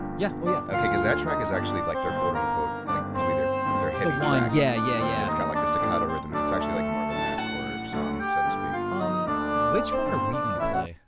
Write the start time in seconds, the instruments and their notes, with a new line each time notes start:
Already playing: grand piano G1 G2 F3 A#3 D4 G4, double bass G1
0.46 bandoneon D4 D5
0.70 grand piano D2 D3 F3 A#3 D4, double bass D2, bandoneon F4 F5
0.74 grand piano G4
1.26 bandoneon D#4 D#5
1.52 grand piano G1 G2 F3 A#3 D4 G4, double bass G1, bandoneon D4 D5
1.93 bandoneon C4 C5
2.04 double bass G1, grand piano G1 G2 D#3 A#3 C4 G4
2.34 bandoneon A#3 A#4
2.85 double bass G1, grand piano G1 G2 D#3 A#3 C4, bandoneon D4 D5
2.89 grand piano G4
3.14 bandoneon C4 C5
3.65 grand piano G1 G2 D#3 A#3 C4 G4, double bass G1
3.92 double bass G1, bandoneon G4 G5
4.00 grand piano F#1
4.06 grand piano G1
4.13 grand piano G#1
4.17 grand piano A1 A2 D#3 A3 C4 A4, double bass A1, bandoneon F4 F5
4.48 bandoneon D#4 D#5
4.75 bandoneon D4 D5
4.96 grand piano D#1 D#2 D#3 A3 C4, double bass D#2
5.01 bandoneon C4 C5, grand piano A4
5.28 bandoneon D#4 D#5
5.54 bandoneon D4 D5
5.79 double bass A1, grand piano A1 A2 D#3 A3 C4 A4
6.07 bandoneon C4 C5
6.30 double bass D2, grand piano D2 D3 F#3 A3 D4
6.34 bandoneon D4 D5, grand piano A4
6.59 bandoneon A3 A4
7.10 double bass A1, grand piano A1 A2 F#3 A3 D4, violin A5
7.14 grand piano A4
7.38 violin F#5
7.92 grand piano D2 D3 F#3 A3 D4 A4, double bass D2
8.20 bandoneon G4 G5
8.44 grand piano G1 G2 G3 A#3 D4 A4, double bass G1
8.73 bandoneon F4 F5
9.00 bandoneon D#4 D#5
9.25 double bass D2, grand piano D2 D3 G3 A#3 D4 A4, bandoneon D4 D5
9.86 bandoneon D5
9.92 bandoneon C4 C5
10.05 grand piano G1 G2 G3 A#3 D4 A4, double bass G1
10.33 double bass G1, bandoneon D4 D5
10.39 grand piano F#1
10.46 grand piano G1
10.52 grand piano G#1
10.57 grand piano A1 A2 E3 A3 C#4 A4, double bass A1, bandoneon E4 E5
10.73 bandoneon F#4 F#5